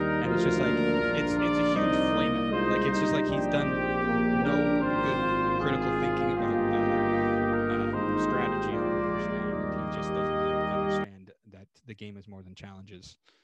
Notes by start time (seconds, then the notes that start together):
Already playing: D#2 G3 D#4 A#4
0.24 D2 F3 F4 A#4
0.60 A#3 D4
0.99 A#1 D4 F4
1.38 D5
1.75 C2 C4 D#4 D#5
2.13 A#3
2.51 G#3 D#4 F4 C5
2.89 G3 D#4
3.28 A#1 D4 G4
3.65 C4
4.04 A#3
4.43 D4 A#4
4.81 G#1 C4 F4 C5
5.19 F4
5.60 C4 F4 G#4
6.37 G1 A#3 D#4 G4
7.53 A#4
7.92 G#1 G#3 D#4 C5
8.31 G4
8.71 A#1 G#3 A#3 F4 D5
9.53 D#2 G3 A#3 G4 D#5
10.35 G3